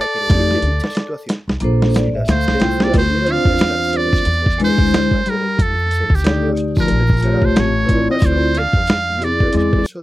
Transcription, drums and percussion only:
0.30 kick, snare, closed hi-hat
0.51 snare
0.62 closed hi-hat
0.84 snare
0.95 snare, closed hi-hat
1.29 snare, closed hi-hat
1.49 snare
1.60 closed hi-hat
1.82 snare
1.94 snare, closed hi-hat
2.28 snare, closed hi-hat
2.48 snare
2.60 snare, closed hi-hat
2.80 snare
2.94 kick, closed hi-hat, crash
3.27 closed hi-hat
3.45 kick
3.59 snare, closed hi-hat
3.93 closed hi-hat
4.13 kick
4.25 closed hi-hat
4.46 kick
4.60 closed hi-hat
4.78 kick
4.94 snare, closed hi-hat
5.11 kick
5.26 closed hi-hat
5.59 kick, closed hi-hat
5.91 closed hi-hat
6.10 kick
6.24 snare, closed hi-hat
6.57 closed hi-hat
6.77 kick
6.88 closed hi-hat
7.10 kick
7.22 closed hi-hat
7.42 kick
7.56 snare, closed hi-hat
7.89 kick, closed hi-hat
8.22 kick, closed hi-hat
8.55 closed hi-hat
8.73 kick
8.88 snare, closed hi-hat
9.22 closed hi-hat
9.40 kick
9.53 closed hi-hat
9.73 kick

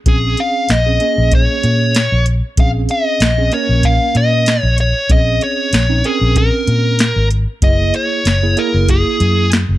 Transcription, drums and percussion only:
0.06 kick, closed hi-hat
0.37 closed hi-hat
0.69 snare, closed hi-hat
1.00 closed hi-hat
1.32 kick, closed hi-hat
1.63 closed hi-hat
1.95 snare, closed hi-hat
2.26 closed hi-hat
2.57 kick, closed hi-hat
2.89 closed hi-hat
3.20 snare, closed hi-hat
3.52 closed hi-hat
3.83 kick, closed hi-hat
4.15 closed hi-hat
4.46 snare, closed hi-hat
4.78 closed hi-hat
5.10 kick, closed hi-hat
5.41 closed hi-hat
5.73 snare, closed hi-hat
6.04 closed hi-hat
6.36 kick, closed hi-hat
6.67 closed hi-hat
6.99 snare, closed hi-hat
7.31 closed hi-hat
7.62 kick, closed hi-hat
7.94 closed hi-hat
8.25 snare, closed hi-hat
8.57 closed hi-hat
8.88 kick, closed hi-hat
9.20 closed hi-hat
9.52 snare, closed hi-hat

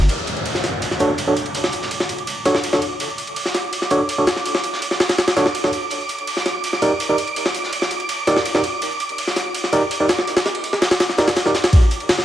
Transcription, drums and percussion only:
0.00 snare
0.09 closed hi-hat, ride
0.18 closed hi-hat
0.27 closed hi-hat, ride
0.37 ride
0.46 open hi-hat, ride
0.55 snare
0.64 snare, closed hi-hat, ride
0.82 closed hi-hat, ride
0.91 snare
0.99 closed hi-hat, ride
1.18 closed hi-hat, ride
1.36 closed hi-hat, ride
1.46 ride
1.54 closed hi-hat, ride
1.63 snare
1.72 closed hi-hat, ride
1.82 snare
1.91 closed hi-hat, ride
1.99 snare
2.09 closed hi-hat, ride
2.18 ride
2.27 closed hi-hat, ride
2.45 snare, closed hi-hat, ride
2.55 snare
2.64 closed hi-hat, ride
2.73 snare, closed hi-hat
2.82 closed hi-hat, ride
3.00 closed hi-hat, ride
3.09 closed hi-hat
3.18 closed hi-hat, ride
3.27 ride
3.36 open hi-hat, ride
3.45 snare
3.54 snare, closed hi-hat, ride
3.73 closed hi-hat, ride
3.82 snare
3.90 closed hi-hat, ride
4.09 closed hi-hat, ride
4.27 snare, closed hi-hat, ride
4.36 snare
4.46 closed hi-hat, ride
4.55 snare
4.64 closed hi-hat, ride
4.73 snare
4.82 closed hi-hat, ride
4.91 snare
5.00 snare, open hi-hat, ride
5.09 snare, ride
5.18 snare, closed hi-hat, ride
5.28 snare, ride
5.37 snare, closed hi-hat, ride
5.46 snare
5.55 closed hi-hat, ride
5.64 snare, closed hi-hat
5.73 closed hi-hat, ride
5.90 closed hi-hat, ride
6.00 closed hi-hat
6.09 closed hi-hat, ride
6.19 ride
6.27 open hi-hat, ride
6.37 snare
6.46 snare, closed hi-hat, ride
6.64 closed hi-hat, ride
6.73 snare
6.82 closed hi-hat, ride
7.00 closed hi-hat, ride
7.18 closed hi-hat, ride
7.27 ride
7.36 closed hi-hat, ride
7.44 snare
7.55 closed hi-hat, ride
7.64 snare
7.73 closed hi-hat, ride
7.82 snare
7.91 closed hi-hat, ride
8.00 ride
8.09 closed hi-hat, ride
8.27 snare, closed hi-hat, ride
8.36 snare
8.45 closed hi-hat, ride
8.55 snare, closed hi-hat
8.64 closed hi-hat, ride
8.82 closed hi-hat, ride
8.91 closed hi-hat
9.00 closed hi-hat, ride
9.09 ride
9.18 open hi-hat, ride
9.27 snare
9.36 snare, closed hi-hat, ride
9.55 closed hi-hat, ride
9.64 snare
9.73 closed hi-hat, ride
9.91 closed hi-hat, ride
10.09 snare, closed hi-hat, ride
10.18 snare
10.27 closed hi-hat, ride
10.36 snare, ride
10.45 snare, closed hi-hat
10.55 ride
10.64 closed hi-hat, ride
10.73 snare
10.82 snare, closed hi-hat, ride
10.91 snare, ride
11.00 snare, closed hi-hat, ride
11.09 snare
11.18 snare, closed hi-hat, ride
11.28 snare, ride
11.36 snare, closed hi-hat, ride
11.46 snare, closed hi-hat
11.54 snare, closed hi-hat, ride
11.64 snare, ride
11.72 kick, closed hi-hat, ride
11.82 closed hi-hat
11.91 closed hi-hat, ride
12.00 ride
12.09 snare, open hi-hat, ride
12.18 snare

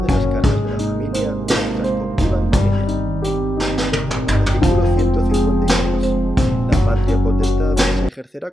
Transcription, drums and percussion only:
0.09 kick, closed hi-hat
0.44 kick, closed hi-hat
0.79 closed hi-hat
1.14 closed hi-hat
1.48 snare, closed hi-hat
1.84 closed hi-hat
2.18 kick, closed hi-hat
2.53 kick, closed hi-hat
2.88 closed hi-hat
3.24 closed hi-hat
3.60 snare
3.78 snare
3.93 high tom
4.11 mid tom
4.28 mid tom
4.46 floor tom
4.63 kick, closed hi-hat
4.98 closed hi-hat
5.33 closed hi-hat
5.67 snare, closed hi-hat
6.03 closed hi-hat
6.37 kick, closed hi-hat
6.72 kick, closed hi-hat
7.08 closed hi-hat
7.43 closed hi-hat
7.77 snare, closed hi-hat

